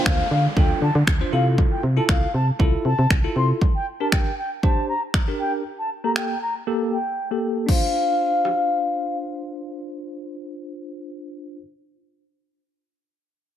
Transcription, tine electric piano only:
0.00 0.23 D4 medium
0.00 0.23 F4 medium
0.00 0.23 C5 medium
0.56 0.86 D4 medium
0.56 0.86 F4 medium
0.56 0.86 A4 medium
1.21 1.33 D4 medium
1.21 1.32 F4 medium
1.21 1.33 C5 medium
1.32 1.84 E4 medium
1.32 1.84 F4 medium
1.32 1.84 A4 medium
1.97 2.26 E4 medium
1.97 2.26 F4 medium
1.97 2.26 A4 medium
2.59 2.89 E4 loud
2.59 2.89 F4 medium
2.59 2.89 A4 loud
3.24 3.58 E4 medium
3.24 3.59 F4 medium
3.24 3.59 A4 medium
4.00 4.29 D4 medium
4.00 4.29 G4 medium
4.00 4.30 A#4 medium
4.63 4.93 D4 medium
4.63 4.93 G4 medium
4.63 4.93 C5 medium
5.28 5.62 D4 medium
5.28 5.62 G4 medium
5.28 5.62 A#4 medium
6.04 6.33 A#3 medium
6.04 6.33 G4 medium
6.04 6.33 A4 medium
6.67 6.96 A#3 medium
6.67 6.96 G4 medium
6.67 6.96 A4 loud
7.31 7.65 A#3 medium
7.31 7.66 G4 medium
7.31 7.66 A4 medium
7.67 11.57 D4 medium
7.67 11.60 F4 medium
7.71 11.61 C5 medium

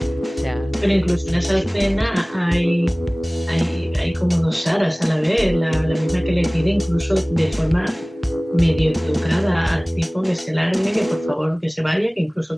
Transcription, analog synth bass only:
0.02 0.19 C#2 loud
0.38 1.25 C#2 medium
1.29 1.60 C#2 medium
1.64 1.78 F#2 medium
1.80 1.98 G#1 medium
2.87 3.05 E2 loud
3.23 4.11 E2 medium
4.14 4.45 E2 medium
5.37 5.55 E1 medium
5.74 5.91 C#2 loud
6.09 6.96 C#2 medium
7.00 7.31 C#2 medium
7.35 7.50 F#2 medium
7.52 7.69 G#1 medium
8.59 8.76 E2 loud
8.95 9.82 E2 medium
9.86 10.02 E2 medium

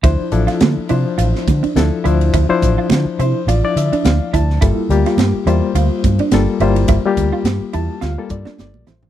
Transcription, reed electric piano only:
0.04 0.31 F3 medium
0.04 0.31 D4 medium
0.04 0.31 E4 medium
0.04 0.31 C5 medium
0.32 0.87 F3 medium
0.32 0.87 D4 medium
0.32 0.87 E4 medium
0.32 0.87 A4 medium
0.90 1.71 F3 medium
0.90 1.71 D4 medium
0.90 1.72 E4 medium
0.90 1.72 C5 medium
1.76 2.03 F3 medium
1.76 2.03 D4 medium
1.76 2.03 E4 medium
1.76 2.04 A4 medium
2.05 2.47 F3 medium
2.05 2.47 D4 medium
2.05 2.47 E4 medium
2.05 2.47 C5 medium
2.49 3.56 F3 medium
2.49 3.56 D4 medium
2.49 3.56 E4 medium
2.49 3.19 C5 loud
3.21 3.47 C5 medium
3.49 3.63 D5 medium
3.64 4.57 F3 medium
3.64 4.57 D4 medium
3.64 4.57 E4 medium
3.64 4.57 D5 medium
3.77 4.03 E5 medium
4.05 4.32 F5 medium
4.34 4.60 A5 medium
4.62 4.89 G3 medium
4.62 4.89 A#3 medium
4.62 4.89 F4 medium
4.62 4.89 A4 medium
4.90 5.44 G3 medium
4.90 5.44 A#3 medium
4.90 5.45 F4 medium
4.90 5.45 G4 medium
5.47 6.27 G3 medium
5.47 6.28 A#3 medium
5.47 6.28 F4 medium
5.47 6.28 C5 medium
6.33 6.60 G3 medium
6.33 6.60 A#3 medium
6.33 6.60 F4 medium
6.33 6.60 A4 loud
6.61 7.02 G3 medium
6.61 7.02 A#3 medium
6.61 7.02 F4 medium
6.61 7.02 C5 medium
7.06 8.11 G3 loud
7.06 8.11 A#3 medium
7.06 8.11 F4 medium
7.06 8.11 G4 loud
7.74 8.00 A5 medium
8.03 8.29 F5 medium
8.18 9.10 G3 medium
8.18 9.10 A#3 medium
8.18 9.10 F4 medium
8.18 9.10 A4 medium
8.31 8.57 D5 medium
8.60 8.86 D5 medium
8.87 9.10 C5 medium

